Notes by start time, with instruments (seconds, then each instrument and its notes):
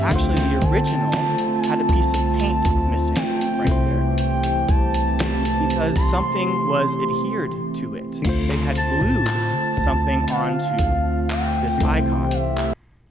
Already playing: analog synth pad C4, soft synth lead E5
0.09 808-style bass D2, fm electric piano D3 A3, analog synth pad D3 A3 F4, soft synth lead G5, kick, closed hi-hat
0.13 fm electric piano F4 C5
0.37 snare, closed hi-hat
0.62 808-style bass D3, soft synth lead A5, kick, closed hi-hat
0.87 closed hi-hat
1.12 snare, closed hi-hat
1.38 closed hi-hat
1.58 soft synth lead G#5
1.64 soft synth lead A5, closed hi-hat
1.89 808-style bass C2, kick, closed hi-hat
2.14 closed hi-hat
2.40 closed hi-hat
2.65 808-style bass D2, kick, closed hi-hat
3.16 soft synth lead G5, snare, closed hi-hat
3.41 closed hi-hat
3.64 808-style bass C2, fm electric piano C3 A3, analog synth pad E3 G4, kick, closed hi-hat
3.69 fm electric piano E4 C5
4.18 soft synth lead G5, closed hi-hat
4.43 closed hi-hat
4.69 808-style bass C2, soft synth lead A5, kick, closed hi-hat
4.94 closed hi-hat
5.19 snare, closed hi-hat
5.45 closed hi-hat
5.70 closed hi-hat
5.96 808-style bass C2, soft synth lead C6, kick, cross-stick, closed hi-hat
8.22 808-style bass D2, fm electric piano D3 A3, analog synth pad D3 A3 C4 F4, kick, closed hi-hat, crash
8.27 fm electric piano F4 C5
8.51 clap
8.75 soft synth lead A5, closed hi-hat
9.01 808-style bass A2, kick
9.26 clap, closed hi-hat
9.52 808-style bass D3
9.77 808-style bass D2, kick
10.28 soft synth lead F5, closed hi-hat
10.79 808-style bass D2, kick, closed hi-hat
11.29 soft synth lead G5, clap, closed hi-hat
11.78 808-style bass C2, fm electric piano C3 A3, analog synth pad E3 G4, kick, closed hi-hat
11.83 fm electric piano E4 C5
12.31 soft synth lead E5, closed hi-hat
12.57 clap